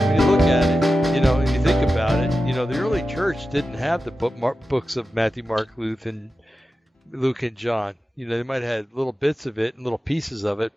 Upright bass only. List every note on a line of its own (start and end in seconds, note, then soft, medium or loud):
0.00 0.14 G2 medium
0.18 0.38 D#2 medium
0.39 0.59 E2 medium
0.61 0.80 E2 medium
1.23 1.83 B1 medium
1.87 2.07 E2 medium
2.08 2.28 B1 medium
2.29 2.49 B1 medium
2.93 3.52 A#1 medium
3.56 3.76 A#1 medium
3.77 3.97 A1 medium
3.97 4.18 A1 medium
4.62 5.21 E2 medium
5.24 5.44 A1 medium
5.45 5.65 A1 medium
5.67 5.87 A1 medium
6.30 6.90 E2 medium
6.94 7.14 A1 medium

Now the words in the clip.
when you look at it, you know, and you think about it, you know, the early church didn't have the book, books of Matthew, Mark, Luke, and Luke and John. You know, they might have had little bits of it and little pieces of it,